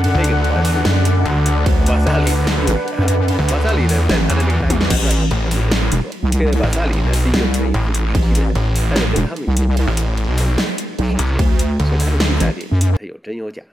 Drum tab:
CC |----------------|----------------|----------------|x---------------|
RD |x---x---x---x---|x---x---x---x---|x---x---x---x---|x---x---x---x---|
HH |--x---o---x---x-|--x---o---x---x-|--x---o---xx--x-|--x---o---x---x-|
SD |--------o-------|--------o-------|--------o------o|--------o-------|
T1 |----------------|----------------|--------------o-|----------------|
BD |----------------|o---------------|-------------o--|o---------------|

CC |----------------|----------------|----------------|----------------|
RD |x---x---x---x---|x---x---x---x---|x---x---x---x---|x---x---x---x---|
HH |--x---o---x---x-|--x---o---x---x-|--x---o---x---x-|--x---o---x---x-|
SD |--------o-------|--------o-------|--------o-------|--------o-------|
T1 |----------------|----------------|----------------|----------------|
BD |----------------|o---------------|----------------|o---------------|